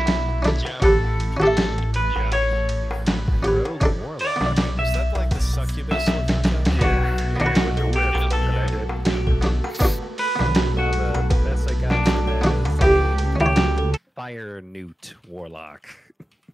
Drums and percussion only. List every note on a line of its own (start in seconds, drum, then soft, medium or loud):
0.06 snare loud
0.06 ride medium
0.06 darbuka tek medium
0.28 darbuka tek soft
0.44 snare medium
0.44 ride medium
0.65 ride soft
0.65 darbuka tek medium
0.82 kick loud
0.82 ride medium
0.82 darbuka tek medium
1.04 darbuka tek soft
1.20 ride medium
1.41 ride soft
1.41 darbuka tek medium
1.57 snare loud
1.57 ride medium
1.57 darbuka tek medium
1.78 ride soft
1.78 darbuka tek soft
1.94 ride medium
2.16 darbuka tek medium
2.32 ride medium
2.32 darbuka tek medium
2.53 darbuka tek soft
2.69 ride medium
2.91 darbuka tek medium
3.06 snare loud
3.06 ride medium
3.06 darbuka tek medium
3.28 kick loud
3.28 darbuka tek soft
3.44 ride medium
3.65 ride soft
3.65 darbuka tek medium
3.81 kick loud
3.81 ride medium
3.81 darbuka tek medium
4.04 darbuka tek soft
4.19 open hi-hat medium
4.41 snare soft
4.41 darbuka tek medium
4.56 snare loud
4.56 ride medium
4.56 darbuka tek medium
4.78 darbuka tek soft
4.94 ride medium
5.15 ride soft
5.15 darbuka tek medium
5.31 kick loud
5.31 ride medium
5.31 darbuka tek medium
5.53 darbuka tek soft
5.69 ride medium
5.91 snare medium
5.91 darbuka tek medium
6.06 snare loud
6.06 ride medium
6.06 darbuka tek medium
6.28 snare loud
6.28 ride medium
6.28 darbuka tek soft
6.44 snare loud
6.44 ride medium
6.65 snare medium
6.65 ride medium
6.65 darbuka tek medium
6.81 kick loud
6.81 ride medium
6.81 darbuka tek medium
7.03 darbuka tek soft
7.18 ride medium
7.40 ride soft
7.40 darbuka tek medium
7.55 snare loud
7.55 ride medium
7.55 darbuka tek medium
7.77 ride soft
7.77 darbuka tek soft
7.93 ride medium
8.15 darbuka tek medium
8.30 ride medium
8.30 darbuka tek medium
8.53 darbuka tek soft
8.68 ride medium
8.89 darbuka tek medium
9.05 snare loud
9.05 ride medium
9.05 darbuka tek medium
9.27 kick medium
9.27 darbuka tek soft
9.42 snare medium
9.42 ride medium
9.64 darbuka tek medium
9.80 kick loud
9.80 ride medium
9.80 darbuka tek medium
10.03 darbuka tek soft
10.18 open hi-hat medium
10.39 snare soft
10.39 darbuka tek medium
10.55 snare loud
10.55 ride medium
10.55 darbuka tek medium
10.77 darbuka tek soft
10.93 ride medium
11.15 ride soft
11.15 darbuka tek medium
11.30 kick loud
11.30 ride medium
11.30 darbuka tek medium
11.52 darbuka tek soft
11.68 ride medium
11.90 snare medium
11.90 darbuka tek medium
12.06 snare loud
12.06 ride medium
12.06 darbuka tek medium
12.27 darbuka tek soft
12.43 snare soft
12.43 ride medium
12.65 ride soft
12.65 darbuka tek medium
12.81 kick loud
12.81 ride medium
12.81 darbuka tek medium
13.02 darbuka tek soft
13.18 ride medium
13.40 ride soft
13.40 darbuka tek medium
13.56 snare loud
13.56 ride medium
13.56 darbuka tek medium
13.77 ride soft
13.77 darbuka tek soft
13.94 ride medium